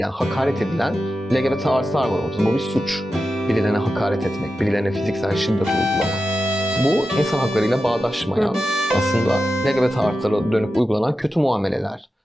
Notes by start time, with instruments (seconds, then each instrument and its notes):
0.20 steel-string acoustic guitar G2 G3 B3 D4 B4
0.58 steel-string acoustic guitar D4
0.94 steel-string acoustic guitar G3
1.30 steel-string acoustic guitar D5
1.65 steel-string acoustic guitar D3
2.03 steel-string acoustic guitar D4
2.39 steel-string acoustic guitar G3 B4
2.76 steel-string acoustic guitar D4
3.12 steel-string acoustic guitar G2 G3 C4 E4 G4
3.49 steel-string acoustic guitar E4
3.86 steel-string acoustic guitar G3
4.22 steel-string acoustic guitar G4
4.58 steel-string acoustic guitar G2
4.95 steel-string acoustic guitar E4
5.31 steel-string acoustic guitar G3 A4
5.65 steel-string acoustic guitar E4, fiddle G5
6.01 steel-string acoustic guitar G2 B3, fiddle E5
6.75 muted steel-string acoustic guitar stroke
7.10 steel-string acoustic guitar G3, fiddle D5
7.85 steel-string acoustic guitar D4
8.21 muted steel-string acoustic guitar stroke
8.55 fiddle D5
8.90 steel-string acoustic guitar G2 C4, fiddle C5
9.27 fiddle C5
9.65 muted steel-string acoustic guitar stroke
10.02 steel-string acoustic guitar G3
10.74 steel-string acoustic guitar E4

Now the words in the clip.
Yani hakaret edilen LGBT artılar var ortada. Bu bir suç. Birilerine hakaret etmek, birilerine fiziksel şiddet uygulamak. Bu insan haklarıyla bağdaşmayan Hı hı. aslında LGBT artılara dönük uygulanan kötü muameleler.